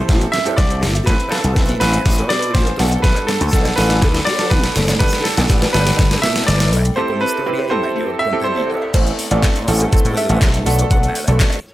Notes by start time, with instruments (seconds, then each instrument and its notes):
Already playing: grand piano C4 E4 G4 A4 C5
0.09 slap bass A1, synth arpeggio sound A3, kick, snare, closed hi-hat, shaker
0.21 closed hi-hat, shaker
0.32 synth arpeggio sound C4, grand piano E5, snare, open hi-hat, shaker
0.45 grand piano C4 E4 G4 A4, closed hi-hat, shaker
0.57 slap bass C2, synth arpeggio sound E4, grand piano D5, kick, snare, closed hi-hat, shaker
0.70 synth arpeggio sound C5, closed hi-hat, shaker
0.83 slap bass G1, synth arpeggio sound A4, snare, open hi-hat, shaker
0.95 synth arpeggio sound E5, closed hi-hat, shaker
1.06 slap bass A1, synth arpeggio sound A3, grand piano C4 E4 A4 B4, kick, snare, closed hi-hat, shaker
1.20 synth arpeggio sound C4, closed hi-hat, shaker
1.31 synth arpeggio sound B3, grand piano A4, snare, open hi-hat, shaker
1.44 slap bass C2, synth arpeggio sound A4, closed hi-hat, shaker
1.56 slap bass B1, grand piano C4 E4 A4 B4, synth arpeggio sound C4, kick, snare, closed hi-hat, shaker
1.69 synth arpeggio sound B4, closed hi-hat, shaker
1.80 slap bass A1, grand piano C4 E4 A4 B4, synth arpeggio sound A4, snare, open hi-hat, shaker
1.93 synth arpeggio sound C5, closed hi-hat, shaker
2.06 slap bass A1, synth arpeggio sound A3, kick, snare, closed hi-hat, shaker
2.18 closed hi-hat, shaker
2.29 synth arpeggio sound B3, grand piano D5, snare, open hi-hat, shaker
2.42 closed hi-hat, shaker
2.54 slap bass A1, synth arpeggio sound C4, grand piano C5, kick, snare, closed hi-hat, shaker
2.67 synth arpeggio sound B4, closed hi-hat, shaker
2.79 slap bass B1, grand piano B3 D4 F#4 A4, synth arpeggio sound A4, snare, open hi-hat, shaker
2.92 synth arpeggio sound D5, closed hi-hat, shaker
3.02 slap bass B1, synth arpeggio sound A3, grand piano B4, kick, snare, closed hi-hat, shaker
3.16 synth arpeggio sound D4, closed hi-hat, shaker
3.27 synth arpeggio sound B3, grand piano A4, snare, open hi-hat, shaker
3.41 slap bass D2, synth arpeggio sound A4, closed hi-hat, shaker
3.51 slap bass B1, grand piano B3 D4 F#4 A4, synth arpeggio sound D4, kick, snare, closed hi-hat, shaker
3.65 synth arpeggio sound B4, snare, closed hi-hat, shaker
3.76 slap bass A1, grand piano B3 D4 F#4 A4 B4, synth arpeggio sound A4, snare, open hi-hat, shaker
3.90 synth arpeggio sound D5, snare, closed hi-hat, shaker
4.02 slap bass D2, synth arpeggio sound A3, kick, snare, closed hi-hat, shaker
4.15 snare, closed hi-hat, shaker
4.25 synth arpeggio sound B3, grand piano D5, snare, open hi-hat, shaker
4.39 grand piano B3 D4 F#4 A4, snare, closed hi-hat, shaker
4.50 slap bass B1, synth arpeggio sound D4, grand piano B4, kick, snare, closed hi-hat, shaker
4.64 synth arpeggio sound B4, snare, closed hi-hat, shaker
4.76 slap bass F#1, synth arpeggio sound A4, snare, open hi-hat, shaker
4.88 synth arpeggio sound D5, snare, closed hi-hat, shaker
4.99 slap bass G1, synth arpeggio sound A3, grand piano B3 D4 G4 A4 B4, kick, snare, closed hi-hat, shaker
5.13 synth arpeggio sound G4, snare, closed hi-hat, shaker
5.24 synth arpeggio sound B3, grand piano A4, snare, open hi-hat, shaker
5.37 slap bass B1, synth arpeggio sound A4, snare, closed hi-hat, shaker
5.49 slap bass A1, grand piano B3 D4 G4 B4, synth arpeggio sound G4, kick, snare, closed hi-hat, shaker
5.62 synth arpeggio sound B4, snare, closed hi-hat, shaker
5.73 slap bass G1, grand piano B3 D4 G4 A4 B4, synth arpeggio sound A4, snare, open hi-hat, shaker
5.87 synth arpeggio sound G5, snare, closed hi-hat, shaker
5.99 slap bass G1, synth arpeggio sound A3, kick, snare, closed hi-hat, shaker
6.11 snare, closed hi-hat, shaker
6.22 synth arpeggio sound B3, grand piano E5, snare, open hi-hat, shaker
6.36 snare, closed hi-hat, shaker
6.47 slap bass G1, synth arpeggio sound G4, grand piano D5, snare, closed hi-hat, shaker
6.60 synth arpeggio sound B4, snare, closed hi-hat, shaker
6.73 slap bass B1, synth arpeggio sound A4, open hi-hat, shaker
6.85 synth arpeggio sound G5, closed hi-hat, shaker
6.96 synth arpeggio sound A3, grand piano C4 E4 G4 A4 C5
7.10 synth arpeggio sound E4
7.21 synth arpeggio sound C4, grand piano B4
7.34 synth arpeggio sound A4
7.46 grand piano C4 E4 G4 B4, synth arpeggio sound E4
7.59 synth arpeggio sound C5
7.70 grand piano C4 E4 G4 A4 C5, synth arpeggio sound A4
7.84 synth arpeggio sound E5
7.96 synth arpeggio sound A3
8.19 synth arpeggio sound C4, grand piano E5
8.32 grand piano C4 E4 G4 A4
8.44 synth arpeggio sound E4, grand piano C5
8.57 synth arpeggio sound C5
8.70 synth arpeggio sound A4
8.82 synth arpeggio sound E5
8.94 slap bass A1, grand piano A3 B3 C4 E4 A4, synth pluck C5, kick, closed hi-hat, crash, shaker
9.07 closed hi-hat, shaker
9.19 open hi-hat, shaker
9.31 slap bass A1, grand piano A3 B3 C4 E4 A4, synth pluck D5, closed hi-hat, shaker
9.43 kick, snare, clap, closed hi-hat, shaker
9.56 closed hi-hat, shaker
9.67 slap bass A1, grand piano A3 B3 C4 E4 A4, open hi-hat, shaker
9.80 closed hi-hat, shaker
9.92 grand piano A3 B3 C4 E4 A4, muted slap bass stroke, kick, closed hi-hat, shaker
10.05 slap bass A2, closed hi-hat, shaker
10.17 synth pluck E5, open hi-hat, shaker
10.29 slap bass A1, grand piano A3 B3 C4 E4 A4, closed hi-hat, shaker
10.42 kick, snare, clap, closed hi-hat, shaker
10.54 closed hi-hat, shaker
10.66 slap bass B1, grand piano A3 B3 D4 F#4 A4, open hi-hat, shaker
10.79 closed hi-hat, shaker
10.91 slap bass B1, synth pluck F#5, kick, closed hi-hat, shaker
11.03 closed hi-hat, shaker
11.15 open hi-hat, shaker
11.27 slap bass B1, grand piano A3 B3 D4 F#4 A4, synth pluck D5, closed hi-hat, shaker
11.40 kick, snare, clap, closed hi-hat, shaker
11.52 closed hi-hat, shaker